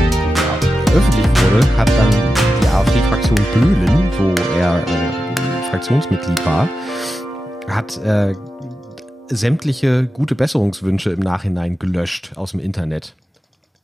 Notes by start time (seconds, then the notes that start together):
0.12 D#4 G4 A#4, closed hi-hat
0.24 D#2
0.37 D#4 G4 C5, clap, closed hi-hat
0.62 F1 D#4 G4 A#4, closed hi-hat
0.87 A#1 C4 D4 F4 A#4 D5, kick, closed hi-hat
1.11 C4 D4 F4 A#4 D5, closed hi-hat
1.24 A#1, kick
1.37 A#2 C4 D4 F4 A#4 D5, clap, closed hi-hat
1.61 C4 D4 F4 A#4 D5, kick, closed hi-hat
1.74 A#1
1.87 C4 D4 F4 A#4 D5, kick, closed hi-hat
1.99 A#1
2.12 C4 D4 F4 A#4 D5, closed hi-hat
2.25 C2
2.37 A#1 C4 D4 F4 A#4 C5, clap, closed hi-hat
2.62 C2 C4 D4 F4 A#4 D5, kick, open hi-hat
2.74 A#1
2.86 C4 F4 A#4 D5, kick
3.12 C4 F4 A#4 D5
3.24 kick
3.37 C4 F4 A#4 D5, finger snap
3.62 F4 A#4 D5, kick
3.87 C4 F4 A#4 D5, kick
4.12 C4 F4 A#4 D5
4.37 C4 F4 A#4 D5, finger snap
4.62 C4 F4 A#4 D5
4.87 C4 F4 A4 F5
5.12 C4 F4 A4 F5
5.37 C4 F4 A4 F5, finger snap
5.62 C4 F4 A4 F5
5.87 C4 F4 A4 F5
6.12 C4 F4 A4 F5
6.37 C4 F4 A4 F5, finger snap
6.62 C4 F4 A4 F5
6.85 C4 F4 A#4 D5